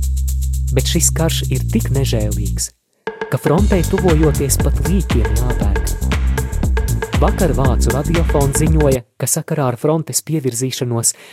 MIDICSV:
0, 0, Header, 1, 3, 480
1, 0, Start_track
1, 0, Key_signature, -2, "minor"
1, 0, Tempo, 508475
1, 1460, Time_signature, 4, 2, 24, 8
1, 8454, End_track
2, 0, Start_track
2, 0, Title_t, "Analog synth bass"
2, 0, Program_c, 0, 38
2, 0, Note_on_c, 0, 36, 84
2, 1441, Note_off_c, 0, 36, 0
2, 1459, Note_on_c, 0, 34, 85
2, 2420, Note_off_c, 0, 34, 0
2, 3381, Note_on_c, 0, 31, 101
2, 3675, Note_off_c, 0, 31, 0
2, 3754, Note_on_c, 0, 38, 90
2, 4155, Note_off_c, 0, 38, 0
2, 4231, Note_on_c, 0, 29, 84
2, 4375, Note_off_c, 0, 29, 0
2, 4471, Note_on_c, 0, 31, 92
2, 4540, Note_off_c, 0, 31, 0
2, 4578, Note_on_c, 0, 34, 81
2, 4663, Note_off_c, 0, 34, 0
2, 4953, Note_on_c, 0, 36, 80
2, 5062, Note_on_c, 0, 31, 78
2, 5076, Note_off_c, 0, 36, 0
2, 5195, Note_on_c, 0, 29, 93
2, 5209, Note_off_c, 0, 31, 0
2, 5262, Note_off_c, 0, 29, 0
2, 5302, Note_on_c, 0, 29, 100
2, 5595, Note_off_c, 0, 29, 0
2, 5671, Note_on_c, 0, 36, 89
2, 6074, Note_off_c, 0, 36, 0
2, 6153, Note_on_c, 0, 26, 82
2, 6296, Note_off_c, 0, 26, 0
2, 6394, Note_on_c, 0, 29, 91
2, 6461, Note_off_c, 0, 29, 0
2, 6505, Note_on_c, 0, 33, 80
2, 6586, Note_off_c, 0, 33, 0
2, 6875, Note_on_c, 0, 33, 77
2, 6986, Note_on_c, 0, 29, 80
2, 7000, Note_off_c, 0, 33, 0
2, 7120, Note_on_c, 0, 26, 94
2, 7134, Note_off_c, 0, 29, 0
2, 7184, Note_off_c, 0, 26, 0
2, 7223, Note_on_c, 0, 36, 98
2, 7516, Note_off_c, 0, 36, 0
2, 7594, Note_on_c, 0, 31, 92
2, 7996, Note_off_c, 0, 31, 0
2, 8074, Note_on_c, 0, 34, 84
2, 8216, Note_off_c, 0, 34, 0
2, 8310, Note_on_c, 0, 36, 88
2, 8380, Note_off_c, 0, 36, 0
2, 8421, Note_on_c, 0, 39, 82
2, 8454, Note_off_c, 0, 39, 0
2, 8454, End_track
3, 0, Start_track
3, 0, Title_t, "Drums"
3, 26, Note_on_c, 9, 82, 49
3, 120, Note_off_c, 9, 82, 0
3, 160, Note_on_c, 9, 82, 25
3, 254, Note_off_c, 9, 82, 0
3, 267, Note_on_c, 9, 82, 87
3, 361, Note_off_c, 9, 82, 0
3, 398, Note_on_c, 9, 82, 37
3, 492, Note_off_c, 9, 82, 0
3, 505, Note_on_c, 9, 82, 50
3, 600, Note_off_c, 9, 82, 0
3, 640, Note_on_c, 9, 82, 25
3, 734, Note_off_c, 9, 82, 0
3, 748, Note_on_c, 9, 82, 88
3, 842, Note_off_c, 9, 82, 0
3, 879, Note_on_c, 9, 82, 39
3, 973, Note_off_c, 9, 82, 0
3, 987, Note_on_c, 9, 82, 51
3, 1081, Note_off_c, 9, 82, 0
3, 1117, Note_on_c, 9, 82, 26
3, 1212, Note_off_c, 9, 82, 0
3, 1224, Note_on_c, 9, 82, 93
3, 1318, Note_off_c, 9, 82, 0
3, 1354, Note_on_c, 9, 82, 39
3, 1449, Note_off_c, 9, 82, 0
3, 1465, Note_on_c, 9, 82, 50
3, 1559, Note_off_c, 9, 82, 0
3, 1596, Note_on_c, 9, 82, 26
3, 1690, Note_off_c, 9, 82, 0
3, 1705, Note_on_c, 9, 82, 89
3, 1800, Note_off_c, 9, 82, 0
3, 1837, Note_on_c, 9, 82, 38
3, 1932, Note_off_c, 9, 82, 0
3, 1948, Note_on_c, 9, 82, 50
3, 2042, Note_off_c, 9, 82, 0
3, 2079, Note_on_c, 9, 82, 25
3, 2174, Note_off_c, 9, 82, 0
3, 2188, Note_on_c, 9, 82, 85
3, 2283, Note_off_c, 9, 82, 0
3, 2320, Note_on_c, 9, 82, 36
3, 2414, Note_off_c, 9, 82, 0
3, 2899, Note_on_c, 9, 37, 57
3, 2993, Note_off_c, 9, 37, 0
3, 3034, Note_on_c, 9, 37, 61
3, 3128, Note_off_c, 9, 37, 0
3, 3271, Note_on_c, 9, 37, 82
3, 3366, Note_off_c, 9, 37, 0
3, 3379, Note_on_c, 9, 36, 113
3, 3384, Note_on_c, 9, 49, 103
3, 3390, Note_on_c, 9, 82, 51
3, 3474, Note_off_c, 9, 36, 0
3, 3478, Note_off_c, 9, 49, 0
3, 3485, Note_off_c, 9, 82, 0
3, 3513, Note_on_c, 9, 37, 98
3, 3519, Note_on_c, 9, 82, 27
3, 3607, Note_off_c, 9, 37, 0
3, 3614, Note_off_c, 9, 82, 0
3, 3621, Note_on_c, 9, 46, 96
3, 3628, Note_on_c, 9, 82, 94
3, 3715, Note_off_c, 9, 46, 0
3, 3722, Note_off_c, 9, 82, 0
3, 3756, Note_on_c, 9, 37, 82
3, 3763, Note_on_c, 9, 82, 39
3, 3851, Note_off_c, 9, 37, 0
3, 3857, Note_off_c, 9, 82, 0
3, 3860, Note_on_c, 9, 36, 115
3, 3861, Note_on_c, 9, 39, 104
3, 3868, Note_on_c, 9, 82, 54
3, 3954, Note_off_c, 9, 36, 0
3, 3956, Note_off_c, 9, 39, 0
3, 3963, Note_off_c, 9, 82, 0
3, 3994, Note_on_c, 9, 37, 99
3, 4001, Note_on_c, 9, 82, 27
3, 4089, Note_off_c, 9, 37, 0
3, 4096, Note_off_c, 9, 82, 0
3, 4103, Note_on_c, 9, 45, 75
3, 4103, Note_on_c, 9, 46, 91
3, 4110, Note_on_c, 9, 82, 94
3, 4197, Note_off_c, 9, 45, 0
3, 4197, Note_off_c, 9, 46, 0
3, 4204, Note_off_c, 9, 82, 0
3, 4239, Note_on_c, 9, 82, 40
3, 4334, Note_off_c, 9, 82, 0
3, 4339, Note_on_c, 9, 36, 120
3, 4342, Note_on_c, 9, 37, 80
3, 4349, Note_on_c, 9, 82, 51
3, 4434, Note_off_c, 9, 36, 0
3, 4436, Note_off_c, 9, 37, 0
3, 4443, Note_off_c, 9, 82, 0
3, 4474, Note_on_c, 9, 45, 81
3, 4481, Note_on_c, 9, 82, 28
3, 4569, Note_off_c, 9, 45, 0
3, 4575, Note_off_c, 9, 82, 0
3, 4579, Note_on_c, 9, 36, 62
3, 4582, Note_on_c, 9, 37, 95
3, 4582, Note_on_c, 9, 46, 94
3, 4588, Note_on_c, 9, 82, 94
3, 4673, Note_off_c, 9, 36, 0
3, 4676, Note_off_c, 9, 37, 0
3, 4676, Note_off_c, 9, 46, 0
3, 4683, Note_off_c, 9, 82, 0
3, 4721, Note_on_c, 9, 82, 40
3, 4815, Note_off_c, 9, 82, 0
3, 4819, Note_on_c, 9, 36, 117
3, 4820, Note_on_c, 9, 39, 101
3, 4827, Note_on_c, 9, 82, 52
3, 4913, Note_off_c, 9, 36, 0
3, 4914, Note_off_c, 9, 39, 0
3, 4921, Note_off_c, 9, 82, 0
3, 4954, Note_on_c, 9, 37, 98
3, 4960, Note_on_c, 9, 82, 28
3, 5048, Note_off_c, 9, 37, 0
3, 5055, Note_off_c, 9, 82, 0
3, 5062, Note_on_c, 9, 46, 96
3, 5069, Note_on_c, 9, 82, 96
3, 5157, Note_off_c, 9, 46, 0
3, 5163, Note_off_c, 9, 82, 0
3, 5193, Note_on_c, 9, 37, 85
3, 5200, Note_on_c, 9, 82, 41
3, 5287, Note_off_c, 9, 37, 0
3, 5294, Note_off_c, 9, 82, 0
3, 5299, Note_on_c, 9, 36, 117
3, 5308, Note_on_c, 9, 82, 53
3, 5394, Note_off_c, 9, 36, 0
3, 5403, Note_off_c, 9, 82, 0
3, 5433, Note_on_c, 9, 37, 97
3, 5440, Note_on_c, 9, 82, 27
3, 5528, Note_off_c, 9, 37, 0
3, 5535, Note_off_c, 9, 82, 0
3, 5540, Note_on_c, 9, 46, 94
3, 5547, Note_on_c, 9, 82, 99
3, 5635, Note_off_c, 9, 46, 0
3, 5641, Note_off_c, 9, 82, 0
3, 5679, Note_on_c, 9, 82, 41
3, 5773, Note_off_c, 9, 82, 0
3, 5780, Note_on_c, 9, 36, 118
3, 5781, Note_on_c, 9, 37, 85
3, 5781, Note_on_c, 9, 39, 98
3, 5787, Note_on_c, 9, 82, 55
3, 5874, Note_off_c, 9, 36, 0
3, 5875, Note_off_c, 9, 37, 0
3, 5875, Note_off_c, 9, 39, 0
3, 5882, Note_off_c, 9, 82, 0
3, 5920, Note_on_c, 9, 82, 28
3, 6014, Note_off_c, 9, 82, 0
3, 6019, Note_on_c, 9, 37, 96
3, 6019, Note_on_c, 9, 45, 76
3, 6019, Note_on_c, 9, 46, 87
3, 6026, Note_on_c, 9, 82, 98
3, 6113, Note_off_c, 9, 37, 0
3, 6113, Note_off_c, 9, 45, 0
3, 6113, Note_off_c, 9, 46, 0
3, 6120, Note_off_c, 9, 82, 0
3, 6160, Note_on_c, 9, 82, 40
3, 6254, Note_off_c, 9, 82, 0
3, 6260, Note_on_c, 9, 36, 124
3, 6268, Note_on_c, 9, 82, 53
3, 6354, Note_off_c, 9, 36, 0
3, 6362, Note_off_c, 9, 82, 0
3, 6391, Note_on_c, 9, 37, 101
3, 6397, Note_on_c, 9, 82, 27
3, 6485, Note_off_c, 9, 37, 0
3, 6492, Note_off_c, 9, 82, 0
3, 6496, Note_on_c, 9, 45, 92
3, 6496, Note_on_c, 9, 46, 89
3, 6503, Note_on_c, 9, 82, 99
3, 6591, Note_off_c, 9, 45, 0
3, 6591, Note_off_c, 9, 46, 0
3, 6597, Note_off_c, 9, 82, 0
3, 6630, Note_on_c, 9, 37, 86
3, 6637, Note_on_c, 9, 82, 42
3, 6724, Note_off_c, 9, 37, 0
3, 6731, Note_off_c, 9, 82, 0
3, 6737, Note_on_c, 9, 39, 97
3, 6740, Note_on_c, 9, 36, 121
3, 6744, Note_on_c, 9, 82, 53
3, 6831, Note_off_c, 9, 39, 0
3, 6834, Note_off_c, 9, 36, 0
3, 6838, Note_off_c, 9, 82, 0
3, 6869, Note_on_c, 9, 37, 98
3, 6876, Note_on_c, 9, 82, 28
3, 6964, Note_off_c, 9, 37, 0
3, 6970, Note_off_c, 9, 82, 0
3, 6979, Note_on_c, 9, 46, 90
3, 6985, Note_on_c, 9, 82, 97
3, 7073, Note_off_c, 9, 46, 0
3, 7080, Note_off_c, 9, 82, 0
3, 7110, Note_on_c, 9, 45, 77
3, 7117, Note_on_c, 9, 82, 41
3, 7205, Note_off_c, 9, 45, 0
3, 7212, Note_off_c, 9, 82, 0
3, 7218, Note_on_c, 9, 37, 79
3, 7220, Note_on_c, 9, 36, 117
3, 7225, Note_on_c, 9, 82, 54
3, 7313, Note_off_c, 9, 37, 0
3, 7315, Note_off_c, 9, 36, 0
3, 7320, Note_off_c, 9, 82, 0
3, 7359, Note_on_c, 9, 82, 27
3, 7454, Note_off_c, 9, 82, 0
3, 7457, Note_on_c, 9, 37, 97
3, 7457, Note_on_c, 9, 46, 88
3, 7464, Note_on_c, 9, 82, 103
3, 7552, Note_off_c, 9, 37, 0
3, 7552, Note_off_c, 9, 46, 0
3, 7559, Note_off_c, 9, 82, 0
3, 7597, Note_on_c, 9, 82, 40
3, 7691, Note_off_c, 9, 82, 0
3, 7696, Note_on_c, 9, 39, 99
3, 7700, Note_on_c, 9, 36, 122
3, 7703, Note_on_c, 9, 82, 54
3, 7790, Note_off_c, 9, 39, 0
3, 7794, Note_off_c, 9, 36, 0
3, 7797, Note_off_c, 9, 82, 0
3, 7828, Note_on_c, 9, 37, 92
3, 7835, Note_on_c, 9, 82, 28
3, 7923, Note_off_c, 9, 37, 0
3, 7929, Note_off_c, 9, 82, 0
3, 7937, Note_on_c, 9, 45, 76
3, 7937, Note_on_c, 9, 46, 89
3, 7944, Note_on_c, 9, 82, 96
3, 8031, Note_off_c, 9, 45, 0
3, 8031, Note_off_c, 9, 46, 0
3, 8038, Note_off_c, 9, 82, 0
3, 8071, Note_on_c, 9, 37, 80
3, 8077, Note_on_c, 9, 82, 42
3, 8165, Note_off_c, 9, 37, 0
3, 8172, Note_off_c, 9, 82, 0
3, 8180, Note_on_c, 9, 36, 124
3, 8183, Note_on_c, 9, 82, 52
3, 8275, Note_off_c, 9, 36, 0
3, 8278, Note_off_c, 9, 82, 0
3, 8311, Note_on_c, 9, 37, 101
3, 8311, Note_on_c, 9, 45, 79
3, 8318, Note_on_c, 9, 82, 29
3, 8405, Note_off_c, 9, 37, 0
3, 8405, Note_off_c, 9, 45, 0
3, 8412, Note_off_c, 9, 82, 0
3, 8417, Note_on_c, 9, 46, 90
3, 8420, Note_on_c, 9, 36, 66
3, 8424, Note_on_c, 9, 82, 98
3, 8454, Note_off_c, 9, 36, 0
3, 8454, Note_off_c, 9, 46, 0
3, 8454, Note_off_c, 9, 82, 0
3, 8454, End_track
0, 0, End_of_file